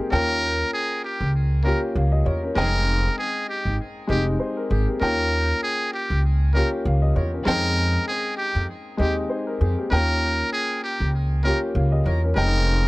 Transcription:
Already playing: G#3 C4 D#4 G#4 A#4 C5
0.00 A#3 G4
0.10 D#2 A#3 C#4 F4 A#4 G5
0.73 G#4
1.04 G4
1.21 C#2
1.64 A#3 C#4 F4 G4 A#4
1.95 C#2 F5
2.12 G4 D#5
2.26 E2 F4 C#5
2.44 C#4 A#4
2.55 F1 D#3 G#3 C4 D#4 G#4 A#4 G5
3.18 G#4
3.49 G4
3.65 G#1
4.07 F1 G#3 C4 D#4 G4
4.40 D#4 C5
4.57 A#4
4.71 G#1 C4 G#4
4.88 A#3 G4
5.00 D#2 A#3 C#4 F4 A#4 G5
5.63 G#4
5.94 G4
6.10 C#2
6.54 A#3 C#4 F4 G4 A#4
6.85 C#2 F5
7.02 G4 D#5
7.16 E2 F4 C#5
7.34 C#4 A#4
7.45 F2 D#3 G#3 C4 D#4 G#4 A#4 G5
8.08 G#4
8.37 G4
8.55 F2
8.97 D#2 G#3 C4 D#4 G4
9.30 D#4 C5
9.47 A#4
9.61 F2 C4 G#4
9.79 A#3 G4
9.90 D#2 A#3 C#4 F4 A#4 G5
10.53 G#4
10.84 G4
11.00 C#2
11.44 A#3 C#4 F4 G4 A#4
11.75 C#2 F5
11.92 G4 D#5
12.06 E2 F4 C#5
12.24 C#4 A#4
12.35 F1 G#3 C4 D#4 A#4 G5

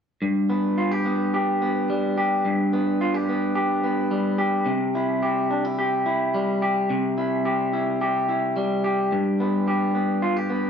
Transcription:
0.22 G2
0.50 B3
0.78 F4
0.91 G4
1.05 B3
1.34 G4
1.62 B3
1.90 G3
2.18 G4
2.45 G2
2.73 B3
3.01 F4
3.14 G4
3.29 B3
3.55 G4
3.84 B3
4.11 G3
4.38 G4
4.66 C3
4.95 E4
5.23 G4
5.51 D4
5.65 E4
5.79 G4
6.06 E4
6.34 G3
6.62 G4
6.90 C3
7.18 E4
7.45 G4
7.73 E4
8.01 G4
8.29 E4
8.56 G3
8.84 G4
9.12 G2
9.40 B3
9.68 G4
9.95 B3
10.22 F4
10.37 G4
10.50 B3

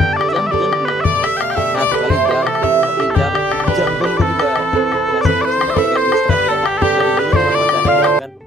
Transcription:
Already playing: G5
0.00 G2 D3 B3 G4, bodhran
0.13 D5 A5
0.19 D3 B3 G4, bodhran
0.29 E5
0.33 G2 D3 D5, bodhran
0.37 B3 G4
0.47 E5
0.51 G2 D3 B3 G4 D5, bodhran
0.69 G2 D3 B3 G4, bodhran
0.85 B4, bodhran
0.90 D3 B3
1.01 B2 D5 E5
1.05 D3 A3 G4, bodhran
1.23 D3 A3 G4 E5, bodhran
1.37 B2 D3 F5 G5, bodhran
1.41 A3 G4 F5
1.50 G5, bodhran
1.55 B2 D3 A3 G4 E5, bodhran
1.75 B2 D3 A3 G4 D5, bodhran
1.92 D3 A3 G4 B4, bodhran
2.09 C3 E3 A3 G4 C5, bodhran
2.25 A3 G4 C5 D5
2.30 E3 C5, bodhran
2.42 C3 E3 D5
2.46 A3 G4 A4, bodhran
2.55 bodhran
2.62 C3 E3 A3 G4 E5, bodhran
2.80 C3 E3 A3 G4, bodhran
2.97 E3 A3 G4, bodhran
3.10 B2 A4
3.15 D3 D4 G4, bodhran
3.34 D3 D4 G4, bodhran
3.50 B2 D3 D4 G4 A4, bodhran
3.60 bodhran
3.64 D4 G4 B4 D5, bodhran
3.69 B2 D3 B4
3.85 B2 D3 D4 G4, bodhran
4.01 D3 D4 G4 B4 D5, bodhran
4.05 B4
4.17 E3 C4 D5, bodhran
4.21 A4 B4
4.39 C4 A4 B4, bodhran
4.56 E3 C4 A4 B4, bodhran
4.73 E3 C4 A4 B4, bodhran
4.91 E3 C4 A4 B4, bodhran
5.08 C4 A4 B4
5.21 D5, bodhran
5.25 E3 C4 A4 B4
5.41 C5 D5
5.45 C5
5.60 E3 C4 A4 B4, bodhran
5.70 E5
5.74 E3 C4 A4 B4 D5 E5, bodhran
5.79 E5
5.96 C5, bodhran
6.12 C4 A4 B4, bodhran
6.28 G2 D3 B3 G4 B4, bodhran
6.48 A4
6.62 G2 D3 B3 F4, bodhran
6.66 G4
6.77 G4 A4
6.82 G2 D3 B3 G4, bodhran
7.00 A4, bodhran
7.16 B3 G4 B4, bodhran
7.20 D3
7.29 B4 D5, bodhran
7.33 A2 D3 D4 F4 C5
7.51 D5
7.69 A2 D3 D4 F4, bodhran
7.85 A2 D3 D4 F4 F5, bodhran
8.02 C5 G5, bodhran
8.06 C5

